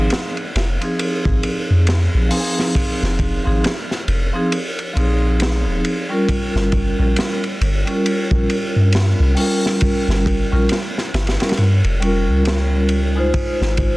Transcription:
0.00 0.32 F3 medium
0.00 0.33 C4 medium
0.00 0.33 D#4 medium
0.00 0.34 G#4 medium
0.10 snare loud
0.10 ride medium
0.37 ride soft
0.55 0.78 F1 loud
0.55 snare soft
0.55 ride medium
0.79 2.26 F3 medium
0.79 2.27 C4 medium
0.79 2.28 D#4 medium
0.79 ride soft
0.84 2.29 G#4 medium
0.99 ride medium
1.25 1.41 G#1 medium
1.25 kick medium
1.43 ride medium
1.70 2.08 F2 medium
1.87 snare loud
1.87 ride medium
2.14 2.30 A#1 medium
2.29 3.39 F3 medium
2.29 3.40 C4 medium
2.29 3.40 D#4 medium
2.29 open hi-hat medium
2.34 3.41 G#4 medium
2.59 snare soft
2.75 kick loud
2.75 ride medium
3.02 3.40 F1 medium
3.02 snare soft
3.19 kick medium
3.19 ride medium
3.44 3.62 G#1 medium
3.44 3.67 F3 medium
3.44 3.68 C4 medium
3.44 3.68 D#4 medium
3.44 3.68 G#4 medium
3.64 snare loud
3.64 ride medium
3.91 snare soft
4.08 4.31 F1 loud
4.08 ride medium
4.33 4.56 F3 medium
4.33 4.56 C4 medium
4.33 4.56 D#4 medium
4.33 4.57 G#4 medium
4.52 ride medium
4.79 ride soft
4.93 5.68 A#1 medium
4.93 6.03 F3 medium
4.93 6.04 C4 medium
4.93 6.05 D#4 medium
4.93 ride medium
4.99 6.06 G#4 medium
5.40 snare loud
5.40 ride medium
5.66 5.82 D#1 medium
5.85 ride medium
6.09 6.92 G3 medium
6.09 6.93 C#4 medium
6.09 6.93 F4 medium
6.09 6.93 A#4 medium
6.29 kick medium
6.29 ride medium
6.55 6.93 G1 medium
6.55 snare soft
6.72 kick medium
6.72 ride medium
6.99 7.15 A#1 loud
6.99 7.39 G3 medium
6.99 7.39 C#4 medium
6.99 7.39 F4 medium
6.99 7.40 A#4 medium
7.16 snare loud
7.16 ride medium
7.44 ride soft
7.61 7.84 G1 loud
7.61 ride medium
7.85 9.32 G3 medium
7.85 9.33 C#4 medium
7.85 9.34 F4 medium
7.85 ride soft
7.90 9.35 A#4 medium
8.06 ride medium
8.31 8.47 A#1 medium
8.31 kick medium
8.50 ride medium
8.76 9.14 G2 medium
8.92 snare loud
8.92 ride medium
9.20 9.35 C2 medium
9.35 10.45 G3 medium
9.35 10.45 C#4 medium
9.35 10.46 F4 medium
9.35 open hi-hat medium
9.40 10.47 A#4 medium
9.66 snare soft
9.81 kick medium
9.81 ride medium
10.08 10.46 G1 medium
10.08 snare soft
10.26 kick medium
10.26 ride medium
10.51 10.68 A#1 loud
10.51 10.73 G3 medium
10.51 10.74 C#4 medium
10.51 10.74 F4 medium
10.51 10.75 A#4 loud
10.69 snare loud
10.69 ride medium
10.98 snare soft
11.14 11.37 G1 loud
11.14 snare medium
11.14 ride medium
11.27 snare medium
11.27 ride medium
11.40 11.62 G3 medium
11.40 11.62 C#4 medium
11.40 11.63 F4 medium
11.40 11.63 A#4 medium
11.40 snare medium
11.40 ride medium
11.49 snare medium
11.49 ride medium
11.57 11.81 G2 loud
11.57 ride medium
11.84 12.29 F1 medium
11.84 ride soft
12.00 13.09 G3 medium
12.00 13.10 C#4 medium
12.00 13.11 F4 medium
12.00 ride medium
12.05 13.12 A#4 medium
12.28 13.31 C#2 medium
12.45 snare loud
12.45 ride medium
12.89 ride medium
13.15 13.96 G#3 medium
13.15 13.96 D#4 medium
13.15 13.96 F4 medium
13.15 13.96 C5 medium
13.34 kick medium
13.34 ride medium
13.61 13.96 G#1 medium
13.61 snare soft
13.77 kick loud
13.77 ride medium

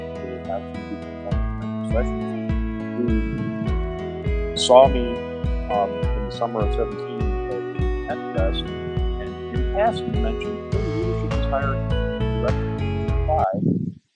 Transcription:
0.00 1.32 E2 medium
0.00 0.14 G#3 medium
0.00 0.43 B3 soft
0.00 0.74 E4 medium
0.00 0.69 B4 medium
0.15 1.01 G#3 medium
0.45 1.38 B3 soft
0.74 1.91 E4 medium
1.02 1.38 G#3 soft
1.31 3.67 A2 medium
1.31 kick medium
1.62 2.49 A3 medium
1.91 3.10 E4 soft
1.91 2.38 F#4 medium
1.91 kick loud
2.21 2.79 C#4 soft
2.38 2.49 E4 medium
2.49 3.37 A3 medium
2.49 3.07 E4 medium
2.49 kick medium
2.80 3.74 C#4 soft
3.08 3.69 E4 medium
3.08 4.27 E4 medium
3.08 kick loud
3.38 3.73 A3 medium
3.66 6.03 E2 medium
3.66 4.24 F#4 medium
3.66 kick loud
3.98 4.85 G#3 medium
4.24 5.44 E4 medium
4.24 4.86 G#4 medium
4.24 kick loud
4.56 5.15 B3 medium
4.83 5.73 G#3 medium
4.83 5.69 B4 medium
4.83 kick medium
5.16 6.34 B3 medium
5.44 6.09 E4 medium
5.44 kick loud
5.70 6.09 G#3 medium
5.70 6.63 B4 medium
6.03 8.39 B2 medium
6.03 kick medium
6.34 7.20 B3 medium
6.60 7.81 F#4 medium
6.60 7.21 G#4 medium
6.60 kick loud
6.91 7.50 D4 medium
7.19 8.09 B3 medium
7.19 7.74 F#4 medium
7.19 kick medium
7.51 8.45 D4 medium
7.75 8.32 F#4 medium
7.75 kick loud
7.81 8.70 F#4 medium
8.10 8.67 B3 soft
8.35 10.73 E2 medium
8.35 8.67 E4 medium
8.35 kick loud
8.65 9.56 G#3 medium
8.65 9.53 F#4 medium
8.97 10.15 F#4 soft
8.97 kick loud
9.26 9.85 B3 soft
9.54 10.43 G#3 medium
9.54 10.13 F#4 medium
9.54 kick medium
9.87 10.80 B3 medium
10.14 10.80 F#4 medium
10.14 10.55 G#4 medium
10.14 kick loud
10.44 10.79 G#3 medium
10.72 10.97 A1 medium
10.72 13.09 A2 medium
10.72 11.28 A4 medium
10.72 kick loud
10.72 crash medium
11.02 11.50 A1 medium
11.02 11.61 A3 medium
11.31 11.89 C#4 medium
11.31 11.86 C#5 medium
11.31 kick loud
11.31 clap loud
11.62 12.10 A1 medium
11.62 13.14 A3 soft
11.90 12.49 C#4 medium
11.90 12.20 B4 medium
11.90 kick medium
12.20 12.44 B1 medium
12.20 12.78 E4 medium
12.20 12.81 A4 medium
12.49 12.73 A1 medium
12.49 13.14 C#4 medium
12.49 kick loud
12.49 clap medium
12.78 13.03 F#1 medium
12.78 13.44 E4 medium
12.78 13.44 G#4 medium
13.08 13.44 E1 medium
13.08 13.44 E2 medium
13.08 kick loud
13.39 13.44 G#3 medium

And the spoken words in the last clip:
that I was going to become friends with Marilyn Sessions, who saw me um, in the summer of 17 at the Kent Fest, and in passing mentioned, "Hey, leadership is hiring a new director. You should apply."